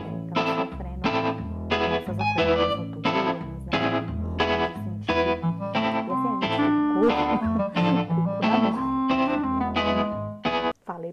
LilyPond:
<<
  \new Staff \with { instrumentName = "Clean electric guitar" } { \time 4/4 \key a \minor \tempo 4 = 179 r4 <c' e' a'>8 r4. <c' e' a'>8 r8 | r4 <b e' gis'>8 r4 gis''8 <b e' b' e''>8 d''8 | r4 <c' e' a'>8 r4. <c' e' gis'>8 r8 | r4 <b e' gis'>8 r4. <b e' b'>8 r8 |
r4 <c' e' a'>8 r4. <c' e' a'>8 r8 | r4 <d' f' a'>8 r4. <d' f' a'>8 r8 | r4 <c' e' a'>8 r4. <c' e' c''>8 r8 | r4 <b e' gis'>8 r4. <b e' gis'>8 r8 | }
  \new Staff \with { instrumentName = "Bass clarinet" } { \time 4/4 \key a \minor r1 | r1 | r1 | r1 |
e8 g8 a4 c'4 r8 d'8~ | d'4 b4 a8 g8 f8. r16 | e8 g8 a4 c'4. d'8 | c'8 b8 gis2 r4 | }
  \new Staff \with { instrumentName = "Upright bass" } { \clef bass \time 4/4 \key a \minor a,,2 c,4 a,,4 | e,,2 gis,,4 e,,4 | a,,2 c,4 a,,4 | e,,2 gis,,4 e,,4 |
a,,2 c,8 r8 a,,4 | d,2 f,8 r8 a,,4 | a,,2 c,8 r8 e,4 | e,,2 gis,,8 r8 b,,4 | }
>>